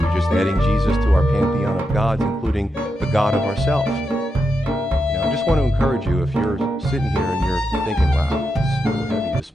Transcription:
0.00 E2 A4 D5, darbuka tek
0.30 A3 C#4 E4 A4 C#5 E5
0.46 darbuka tek
0.55 G1 A#4 D5, darbuka tek, darbuka dum
0.75 darbuka tek
0.86 A#3 D4 G4 A4 A#4 C#5
0.90 darbuka tek
1.03 darbuka tek
1.11 D2 A#4 D5
1.16 darbuka dum
1.30 darbuka tek
1.39 A#3 D4 G4 A#4, darbuka tek
1.54 darbuka dum
1.63 A#3 D4 G4 A#4
1.67 darbuka tek
1.79 darbuka tek
1.89 G1, darbuka dum
2.18 A#3 D4 G4 A#4, darbuka tek
2.34 darbuka tek
2.45 D2, darbuka tek
2.75 A#3 D4 G4 A#4 C#5, darbuka tek
2.86 A#4
2.90 darbuka tek
2.98 G1 D5, darbuka tek, darbuka dum
3.15 E5
3.31 A#3 D4 G4 A#4, darbuka tek
3.44 D5, darbuka tek
3.56 D2 E5, darbuka dum
3.73 darbuka tek
3.85 A#3 D4 G4 A#4 D5, darbuka tek
4.08 A#3 D4 G4 A#4 C#5, darbuka tek
4.32 G1 D5, darbuka dum
4.64 A#3 D4 G4 E5, darbuka tek
4.68 A#4
4.78 darbuka tek
4.91 D2, darbuka tek
5.22 A#3 D4 G4 A#4, darbuka tek
5.36 darbuka tek
5.49 G1, darbuka tek, darbuka dum
5.80 A#3 D4 G4 A#4, darbuka tek
5.94 darbuka tek
6.05 D2, darbuka dum
6.22 darbuka tek
6.34 A#3 D4 G4 A#4, darbuka tek
6.58 A#3 D4 G4 A#4, darbuka tek
6.83 D2 F5, darbuka dum
7.01 G5
7.14 A3 D4 F4 A4 A5, darbuka tek
7.29 darbuka tek
7.40 A1 A#5, darbuka tek
7.71 A3 D4 F4 A4 A5, darbuka tek
7.85 G5, darbuka tek
7.97 D2, darbuka tek, darbuka dum
8.12 F5
8.29 A3 D4 F4 A4 E5, darbuka tek
8.45 darbuka tek
8.55 A1 G5, darbuka dum
8.72 darbuka tek
8.84 A3 D4 F4 A4 F5, darbuka tek
9.09 A3 D4 F4 A4 E5, darbuka tek
9.33 G1 D5, darbuka dum

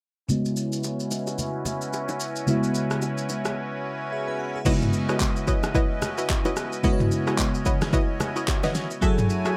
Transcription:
0.28 C#3 G#3 B3 C#4 E4 F#4 B4 C#5 D#5, low conga, shaker
0.45 shaker
0.57 shaker
0.73 shaker
0.84 high bongo, shaker
1.00 shaker
1.11 low bongo, shaker
1.27 high bongo, shaker
1.39 low conga, shaker
1.65 high bongo, low bongo, low conga, shaker
1.82 shaker
1.93 high bongo, shaker
2.09 low bongo, shaker
2.20 shaker
2.36 shaker
2.47 C#3 G#3 B3 E4 F#4 E5, low conga, shaker
2.64 shaker
2.75 shaker
2.91 cross-stick, shaker
3.02 high bongo, shaker
3.18 shaker
3.29 low bongo, shaker
3.45 cross-stick, high bongo, shaker
4.12 G#4 E5
4.28 B4 G#5
4.39 F#5
4.55 G#4 E5
4.65 C#3 G#3 B3 C#4 D#4 E4 F#4 B4 C#5 D#5, kick, crash, low conga, shaker
4.73 E4
4.82 mid tom, shaker
4.93 shaker
5.09 E4 F#4 B4 C#5 D#5, cross-stick, shaker
5.20 kick, clap, high bongo, shaker
5.36 shaker
5.47 E4 F#4 B4 C#5 D#5, kick, shaker
5.64 cross-stick, high bongo, low bongo, shaker
5.75 E4 F#4 B4 C#5 D#5, kick, low conga, shaker
6.02 cross-stick, high bongo, low bongo, low conga, shaker
6.18 E4 F#4 B4 C#5 D#5, shaker
6.30 kick, clap, high bongo, shaker
6.45 E4 F#4 B4 C#5 D#5, low bongo, shaker
6.57 cross-stick, shaker
6.73 shaker
6.83 C#3 G#3 B3 E4 F#4 B4 C#5 D#5, kick, low conga, shaker
6.93 C#5
7.00 mid tom, shaker
7.11 shaker
7.27 E4 F#4 B4 C#5 D#5, cross-stick, shaker
7.38 kick, clap, high bongo, shaker
7.55 shaker
7.66 E4 F#4 B4 C#5 D#5, kick, shaker
7.82 cross-stick, snare, high bongo, low bongo, shaker
7.93 E4 F#4 B4 C#5 D#5, kick, low conga, shaker
8.20 cross-stick, high bongo, low bongo, low conga, shaker
8.36 E4 F#4 B4 C#5 D#5, shaker
8.48 kick, clap, high bongo, shaker
8.63 E4 F#4 B4 C#5 D#5, snare, low bongo, shaker
8.75 snare, shaker
8.91 shaker
9.01 F#3 A3 E4 F#4 G#4 A4 E5 G#5, kick, low conga, shaker
9.18 mid tom, shaker
9.30 shaker
9.45 F#4 G#4 A4 E5, cross-stick, shaker

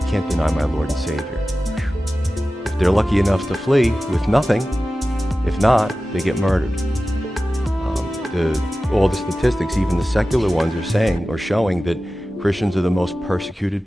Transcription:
Already playing: C4 B4 E5
0.00 C2, shaker
0.19 A4
0.30 C2, shaker
0.48 shaker
0.60 E4, kick, shaker
0.89 C2 D5, shaker
1.07 A4, shaker
1.19 C5, cross-stick, shaker
1.36 G1
1.48 G1, shaker
1.65 A3, shaker
1.77 D2 C4 F4 D5, kick, shaker
1.95 A4
2.07 shaker
2.25 udu, shaker
2.36 D2 F4, shaker
2.66 D2 D4 G4, cross-stick, shaker
2.84 shaker
2.95 D4 F4, kick, shaker
3.25 shaker
3.42 D4, shaker
3.54 cross-stick, shaker
3.72 A4
3.83 D2 E4, shaker
4.01 shaker
4.12 A3 C4 D4 E4 G4, kick, shaker
4.30 A1
4.42 C4 G4, shaker
4.60 shaker
4.71 A1 D4, shaker
5.01 A1, shaker
5.19 D4, shaker
5.31 kick, shaker
5.48 A4
5.60 A1, udu, shaker
5.78 shaker
5.89 E4, cross-stick, shaker
6.19 G4, shaker
6.37 shaker
6.48 C2 D4 E4 B4, kick, shaker
6.78 shaker
6.95 D4, udu, shaker
7.07 C2, shaker
7.24 A4
7.36 C2 G4, cross-stick, shaker
7.54 shaker
7.66 E4, kick, shaker
7.95 G4, shaker
8.14 shaker
8.25 C4 D4, cross-stick, shaker
8.54 C2, shaker
8.72 D4, shaker
8.84 G3 D4 A4, kick, shaker
9.01 A1 A4
9.14 shaker
9.31 shaker
9.42 A1 E4, shaker
9.72 A1 G4, shaker
9.90 shaker
10.01 D4, kick, shaker
10.30 A1 E4, kick, udu, shaker
10.48 E4, shaker
10.60 C4, cross-stick, shaker
10.78 D4
10.89 A2, shaker
11.07 G1 A4, shaker
11.19 C4 D4 F4 D5
11.66 D4, udu
11.95 A4
12.36 F4
12.66 G4
12.95 D4
13.42 D4

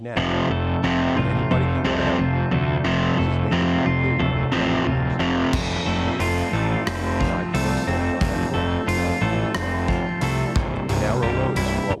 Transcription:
0.17 F1 F2 C3 F3
0.49 F1 F2 C3 A3
0.83 F1 F2 C3 F3 C4
1.17 A1 F2 C3 F4
1.51 F1 F2 C3 A3
1.84 C2 F2 C3 F3 C4
2.18 F1 F2 C3 F3
2.51 D2 F2 C3 A3
2.84 F1 F2 C3 F3
3.18 F1 F2 C3 A3
3.52 F2 C3 F3 C4
3.86 F1 F2 C3 F4
4.19 D1 F2 C3 A3
4.52 A1 F2 C3 F3 C4
4.86 D1 F2 C3 F3
5.19 F1 F2 C3 F3
5.53 F1 F2, kick, crash
5.86 F1 A3
6.19 F1 F4, open hi-hat
6.53 A1 A3
6.87 F1 C4, cross-stick, open hi-hat
7.20 F3, kick
7.54 C2 A3, open hi-hat
7.87 F1 C4
8.21 F1 F2, kick, open hi-hat
8.54 F1 A3
8.87 F1 F4, open hi-hat
9.21 A1 A3
9.54 F1 C4, cross-stick, open hi-hat
9.88 F3, kick
10.21 C2 A3, open hi-hat
10.55 C1 C2, kick
10.89 C1 C2, open hi-hat
11.22 C1 G3
11.56 C1 E4, open hi-hat
11.90 F1 G3

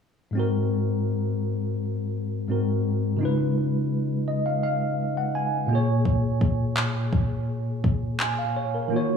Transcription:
0.31 G#2 G#3
0.35 C4 F#4
0.39 A#4
2.47 G#2 G#3 C4 F#4
2.52 A#4
3.17 C#3 G#3
3.21 D#4 F4
3.25 B4
4.28 D#5
4.46 F5
4.63 F5
5.17 F#5
5.35 G#5
5.67 A#2 A#3
5.71 F4 G#4
5.75 C#5
6.05 kick
6.41 kick
6.77 clap
7.13 kick
7.84 kick
8.20 G#5, clap
8.39 F5
8.57 C#5
8.75 A#4
8.88 D#3 A#3
8.92 F4 F#4
8.96 C#5

